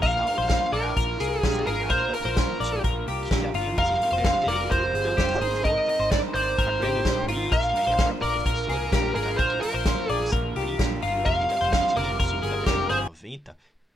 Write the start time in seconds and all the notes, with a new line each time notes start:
0.02 A#1 A#2 A#3 D4 F4 A#4 F5, kick, closed hi-hat
0.26 D4 F4 A#4, open hi-hat
0.38 A#1 C5
0.49 A#3 D4 F4 A#4 F5, kick, snare, closed hi-hat
0.72 A#1 D4 F4 A#4 D5, open hi-hat
0.97 A#1 A#2 A#3 D4 F4 A#4, kick, closed hi-hat
1.20 C2 D4 F4 G#4 A#4, open hi-hat
1.41 A#1 A#3 D4 F4 G4 G#4, kick, snare, closed hi-hat
1.45 A#4
1.67 G#1 D4 F4 G#4 A#4, open hi-hat
1.90 A#1 A#2 A#3 D4 F4 A#4 C5, kick, closed hi-hat
2.13 D4 F4 A#4, open hi-hat
2.25 A#1 C5
2.37 A#3 D4 F4 A#4, kick, snare, closed hi-hat
2.60 A#1 D4 F4 A#4 D5, open hi-hat
2.84 A#1 A#2 A#3 D4 F4 A#4, kick, closed hi-hat
3.07 C2 D4 F4 G4 A#4, open hi-hat
3.30 A#1 A#3 D4 F4 A#4, kick, snare, closed hi-hat
3.53 G1 D4 F4 A#4, open hi-hat
3.77 F1 F2 F3 G3 C4 F4 G4 A#4 F5, kick, closed hi-hat
4.01 G3 C4 F4 G4, open hi-hat
4.12 F1 C5
4.24 G3 C4 F4 G4 F5, kick, snare, closed hi-hat
4.47 F1 G3 C4 F4 G4 A#4 D5, open hi-hat
4.70 F1 F2 F3 G3 C4 F4 G4 A#4 C5, kick, closed hi-hat
4.94 G1 G3 C4 F4 G4 G#4, open hi-hat
5.17 F1 G3 C4 F4 G4, kick, snare, closed hi-hat
5.40 G#1 C4 D#4 G#4 A#4, open hi-hat
5.64 G#3 C4 D#4 A#4 D#5, kick, closed hi-hat
5.87 C4 D#4 A#4, open hi-hat
5.99 G#1 C5
6.11 G#3 C4 D#4 A#4 D5, kick, snare, closed hi-hat
6.34 G#1 C4 D#4 A#4 C5 D5, open hi-hat
6.57 G#1 G#3 C4 D#4 A#4, kick, closed hi-hat
6.81 G#1 C4 D#4 G4 A#4, open hi-hat
7.04 A#1 G#3 C4 D#4 A#4, kick, snare, closed hi-hat
7.27 G#1 C4 D#4 F4 A#4, open hi-hat
7.51 A#1 A#2 A#3 D4 F4 A#4 F5, kick, closed hi-hat
7.75 D4 F4 A#4, open hi-hat
7.87 A#1 C5
7.98 A#3 D4 F4 A#4 F5, kick, snare, closed hi-hat
8.21 A#1 D4 F4 A#4 D5, open hi-hat
8.45 A#1 A#2 A#3 D4 F4 A#4, kick, closed hi-hat
8.68 C2 D4 F4 G#4 A#4, open hi-hat
8.91 A#1 A#3 D4 F4 G4 A#4, kick, snare, closed hi-hat
9.14 G#1 D4 F4 G#4 A#4, open hi-hat
9.37 A#1 A#2 A#3 D4 F4 A#4 C5, kick, closed hi-hat
9.61 D4 F4 A#4, open hi-hat
9.74 A#1 C5
9.85 A#3 D4 F4 A#4, kick, snare, closed hi-hat
10.09 A#1 D4 F4 G#4 A#4 D5, open hi-hat
10.32 A#1 A#2 A#3 D4 F4 A#4, kick, closed hi-hat
10.55 C2 D4 F4 G4 A#4, open hi-hat
10.78 A#1 A#3 D4 F4 A#4, kick, snare, closed hi-hat
11.01 G1 D4 F4 A#4, open hi-hat
11.25 F1 F2 F3 G3 C4 F4 G4 A#4 F5, kick, closed hi-hat
11.48 G3 C4 F4 G4, open hi-hat
11.61 F1 C5
11.71 G3 C4 F4 G4 F5, kick, snare, closed hi-hat
11.95 F1 G3 C4 F4 G4 A#4 D5, open hi-hat
12.18 F1 F2 F3 G3 C4 F4 G4 A#4, kick, closed hi-hat
12.42 G1 G3 C4 F4 G4 G#4, open hi-hat
12.65 F1 G3 C4 F4 G4, kick, snare, closed hi-hat
12.89 G1 G3 C4 F4 G4 G#4 C5, open hi-hat